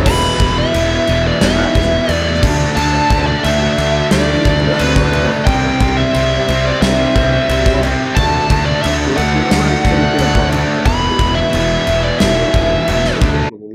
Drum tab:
CC |x-x-x-x-x-x-x-x-|x-x-x-x-x-x-x-x-|x-x-x-x-x-x-x-x-|x-x-x-x-x-x-x-x-|
SD |--------o-------|--------o----o--|--------o----o--|--------o-------|
BD |o-o-------o---o-|--o-------o--o--|o-o-------o--o--|o-o-------o--o--|

CC |x-x-x-x-x-x-x-x-|
SD |--------o----o--|
BD |o-o-------o---o-|